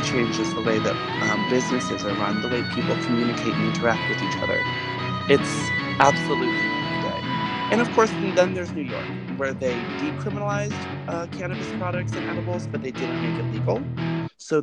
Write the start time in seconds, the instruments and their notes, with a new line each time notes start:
Already playing: overdriven electric guitar D2 A2 D3
0.06 lead electric guitar C#5
0.24 overdriven electric guitar E2 B2 E3
0.45 overdriven electric guitar B1 F#2
0.65 overdriven electric guitar F2 C3, lead electric guitar D#5
0.76 overdriven electric guitar A2 E3
0.85 overdriven electric guitar B1 F#2 B2
1.08 lead electric guitar B4
1.16 overdriven electric guitar A2 E3
1.26 overdriven electric guitar F#2 C#3 F#3
1.47 overdriven electric guitar E2 B2 E3
1.68 overdriven electric guitar B1 F#2, lead electric guitar D#5
1.79 overdriven electric guitar B1 F#2
1.91 lead electric guitar D#5
1.99 overdriven electric guitar B1 F#2
2.08 overdriven electric guitar D2 A2 D3
2.30 overdriven electric guitar B1 F#2, lead electric guitar F#5
2.50 overdriven electric guitar F#2 C#3
2.60 overdriven electric guitar B1 F#2
2.70 overdriven electric guitar B1 F#2, lead electric guitar E5
2.80 overdriven electric guitar E2 B2 E3
3.22 overdriven electric guitar D2 A2 D3
3.34 lead electric guitar D#5
3.51 overdriven electric guitar E2 B2 E3, lead electric guitar C#5
3.72 overdriven electric guitar B1 F#2
3.92 overdriven electric guitar F2 C3 F3, lead electric guitar B4
4.24 overdriven electric guitar F#2 C#3
4.34 overdriven electric guitar B1 F#2, lead electric guitar B4
4.65 overdriven electric guitar B1 F#2 B2
4.97 overdriven electric guitar B1 F#2, lead electric guitar D#5
5.07 overdriven electric guitar B1 F#2
5.21 lead electric guitar D#5
5.28 overdriven electric guitar B1 F#2
5.37 overdriven electric guitar D2 A2 D3, lead electric guitar C#5
5.58 overdriven electric guitar B1 F#2, lead electric guitar B4
5.78 overdriven electric guitar F#2 C#3, lead electric guitar C#5
5.88 overdriven electric guitar B1 F#2
5.99 overdriven electric guitar B1 F#2, lead electric guitar B4
6.08 overdriven electric guitar E2 B2 E3
6.42 lead electric guitar B4
6.50 overdriven electric guitar D2 A2 D3
6.82 overdriven electric guitar E2 B2 E3
7.02 overdriven electric guitar B1 F#2
7.23 overdriven electric guitar F2 C3
7.33 overdriven electric guitar A2 E3
7.44 overdriven electric guitar B1 F#2 B2
7.75 overdriven electric guitar A2 E3
7.86 overdriven electric guitar F#2 C#3 F#3
8.06 overdriven electric guitar E2 B2 E3
8.26 overdriven electric guitar B1 F#2 B2
8.47 overdriven electric guitar B1 F#2
8.68 overdriven electric guitar B1 F#2
8.89 overdriven electric guitar B1 F#2 B2
9.09 overdriven electric guitar B1 F#2
9.28 overdriven electric guitar B1 F#2
9.48 overdriven electric guitar B1 F#2
9.67 overdriven electric guitar F#2 C#3 F#3
9.88 overdriven electric guitar F#2 C#3 F#3
10.09 overdriven electric guitar F#2 C#3
10.30 overdriven electric guitar F#2 C#3
10.51 overdriven electric guitar F#2 C#3
10.70 overdriven electric guitar F#2 C#3 F#3
10.91 overdriven electric guitar F#2 C#3
11.12 overdriven electric guitar F#2 C#3
11.32 overdriven electric guitar F#2 C#3
11.53 overdriven electric guitar D2 A2 D3
11.73 overdriven electric guitar D2 A2
11.93 overdriven electric guitar D2 A2
12.12 overdriven electric guitar D2 A2 D3
12.33 overdriven electric guitar D2 A2
12.53 overdriven electric guitar D2 A2
12.74 overdriven electric guitar D2 A2
12.95 overdriven electric guitar E2 B2 E3
13.15 overdriven electric guitar E2 B2 E3
13.35 overdriven electric guitar E2 B2
13.56 overdriven electric guitar E2 B2
13.76 overdriven electric guitar E2 B2
13.97 overdriven electric guitar E2 B2 E3
14.19 overdriven electric guitar E2 B2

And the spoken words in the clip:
changes the way that um, businesses are run, the way people communicate and interact with each other. It's absolutely night and day. And of course, then, there's New York, where they decriminalized uh, cannabis products and edibles, but they didn't make it legal. So